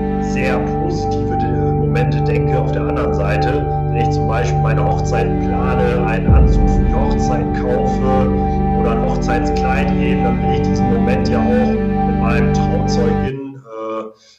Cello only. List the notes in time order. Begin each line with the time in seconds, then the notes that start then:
Already playing: G3
4.66 F#3
6.29 G3
6.84 A3
7.31 A3
7.38 G3
8.48 G3
9.02 F#3
10.66 G3
11.21 A3
11.75 G3
12.84 G3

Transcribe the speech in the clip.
sehr positive Momente denke auf der anderen Seite, wenn ich zum Beispiel meine Hochzeit plane, einen Anzug für die Hochzeit kaufe oder ein Hochzeitskleid eben, dann will ich diesen Moment ja auch mit meinem Trauzeugin äh,